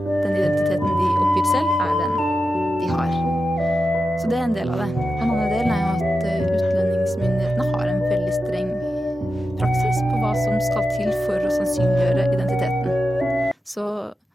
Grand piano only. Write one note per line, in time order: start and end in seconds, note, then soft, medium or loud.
0.00 0.77 G2 soft
0.00 0.05 D4 soft
0.00 0.28 G4 soft
0.00 0.84 B4 soft
0.05 0.66 D4 soft
0.43 0.81 D3 soft
0.82 2.85 F#2 soft
1.17 1.71 D4 soft
1.50 2.05 D5 soft
1.84 2.40 A4 soft
2.19 2.75 D4 soft
2.54 2.89 F#3 soft
2.88 4.91 E2 soft
3.24 3.79 B3 soft
3.59 4.14 D5 soft
3.94 4.48 B4 soft
4.28 4.82 B3 soft
4.63 4.96 B2 soft
4.96 5.63 D2 soft
5.31 5.62 B4 soft
5.31 5.62 D5 soft
5.65 6.36 E2 soft
6.01 6.35 G4 soft
6.01 6.35 C#5 soft
6.40 7.17 F#2 soft
6.78 7.15 G4 soft
6.78 7.15 A#4 soft
7.20 9.56 B1 soft
7.61 8.25 D4 soft
8.01 8.65 B4 soft
8.42 9.05 F#4 soft
8.82 9.45 D4 soft
9.21 9.60 F#2 soft
9.59 11.74 B1 soft
9.96 10.55 D4 soft
10.34 10.92 B4 soft
10.70 11.28 D5 soft
11.06 11.63 F#4 soft
11.43 11.78 D4 soft
11.77 13.52 B1 soft
12.14 12.71 C#4 soft
12.49 13.07 A#4 soft
12.85 13.43 F#4 soft
13.21 13.52 C#4 soft